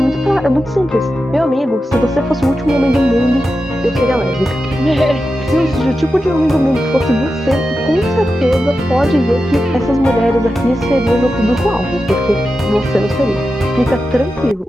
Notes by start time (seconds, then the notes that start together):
Already playing: C3 C4 D#4 G#4 C5
0.13 C2 C4 D#4 G#4 C5
0.39 C4 D#4 G#4 C5
0.64 C2 C4 D#4 G#4 A#4
0.90 C2 C3 C4 E4 G4 C5
1.15 C2 C4 E4 G4 C5
1.40 C4 E4 G4 C5
1.66 C4 E4 G4 C5
1.91 A#1 A#2 F3 A#3 C#4 F4 A#4 C#5 F5 C#6, cajon bass
2.17 A#1 C#4 F4 A#4 D#5, cajon slap
2.30 A#3 C#4 F4
2.42 A#1 C#4 F4 A#4 D#5, cajon bass, cajon slap
2.67 A#1 A#2 F3 A#3 C#4 F4 A#4 D#5, cajon bass
2.93 A#1 F3 A#3 C#4 F4 A#4 C#5, cajon bass
3.19 A#1 C#4 F4 A#4 D#5, cajon slap
3.31 A#3 C#4 F4
3.44 A#1 C#4 F4 A#4 C5 C#5, cajon bass, cajon slap
3.69 A#1 F3 A#3 C#4 F4 A#4 C#5, cajon slap
3.95 C2 C3 D#3 C4 D#4 G4 A#4 C5 G5 D#6, cajon bass
4.20 C2 C4 D#4 G4 C5, cajon slap
4.33 C4 D#4 G4 G#4
4.46 C2 C4 D#4 G4 D#5, cajon bass, cajon slap
4.65 G#4
4.71 C2 C3 D#3 C4 D#4 G4 C5, cajon bass
4.96 C2 D#3 C4 D#4 G4 C5, cajon bass
5.21 C2 C4 D#4 G4 D#5, cajon slap
5.35 C4 D#4 G4
5.47 C2 C4 D#4 G4 C5, cajon bass, cajon slap
5.72 D#2 D#3 A#3 D#4 G4 G#4 A#4, cajon bass
5.80 A#4
5.98 D#3 A#3 D#4 G4, cajon slap
6.23 D#2 A#3 D#4 G4 C5, cajon slap
6.36 A#3 D#4 G4
6.49 D#2 A#3 D#4 G4 C#5, cajon bass, cajon slap
6.74 D#2 D#3 A#3 D#4 G4 A#4, cajon bass
6.99 D#2 D#3 A#3 D#4 G4 A#4 C#5, cajon bass
7.24 D#2 A#3 D#4 G4 A#4, cajon slap
7.37 A#3 D#4 G4
7.50 D#2 A#3 D#4 G4 C5 D#5, cajon bass, cajon slap
7.75 D#2 D#3 A#3 D#4 G4 A#4, cajon slap
7.96 C#5
8.01 F2 F3 A3 C4 F4 A4 C5 F5 C6, cajon bass
8.27 F2 A3 C4 F4 G4, cajon bass, cajon slap
8.40 F3 A3 C4 F4 A4
8.52 F2 A3 C4 F4 A4, cajon bass, cajon slap
8.78 F2 C3 F3 A3 C4 F4 G4 A4, cajon bass
9.03 F2 F3 A3 C4 F4 G4, cajon bass
9.29 F2 A3 C4 F4 A4, cajon slap
9.41 F3 A3 C4 F4, cajon slap
9.53 F2 A3 C4 F4 A4, cajon bass, cajon slap
9.66 cajon slap
9.79 A1 F3 A3 C4 F4 A4, cajon slap
10.04 A#1 A#2 F3 A#3 C#4 F4 A#4 C#6, cajon bass
10.29 A#1 A#3 C#4 F4 A#4, cajon slap
10.43 A#3 C#4 F4
10.55 A#1 A#3 C#4 F4 A#4, cajon bass, cajon slap
10.80 A#1 A#2 F3 A#3 C#4 F4 A#4, cajon bass
11.06 A#1 F3 A#3 C#4 F4 A#4 C#5, cajon bass
11.31 A#1 A#3 C#4 F4 A#4, cajon slap
11.44 A#3 C#4 F4
11.57 A#1 A#3 C#4 F4 C5 C#5, cajon bass, cajon slap
11.83 A#1 F3 A#3 C#4 F4 C#5, cajon slap
12.08 C2 C3 D#3 C4 D#4 G4 A#4 C5 G5 D#6, cajon bass
12.33 C2 C4 D#4 G4 D#5, cajon slap
12.46 C4 D#4 G4 G#4
12.59 C2 C4 D#4 G4 C5, cajon bass, cajon slap
12.83 C2 C3 D#3 C4 D#4 G4 C5, cajon bass
13.09 C2 D#3 C4 D#4 G4 C5, cajon bass
13.35 C2 C4 D#4 G4 D#5, cajon slap
13.48 C4 D#4 G4
13.60 C2 C4 D#4 G4 C5, cajon bass, cajon slap
13.86 D#2 D#3 A#3 D#4 G4 A#4, cajon bass
14.11 D#3 A#3 D#4 G4, cajon slap
14.36 D#2 A#3 D#4 G4 C#5, cajon slap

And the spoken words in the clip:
muito, é muito simples. Meu amigo, se você fosse o último homem do mundo, eu seria lésbica. Se o tipo de homem do mundo fosse você, com certeza pode ver que essas mulheres aqui seriam meu público-alvo, porque você não seria. Fica tranquilo,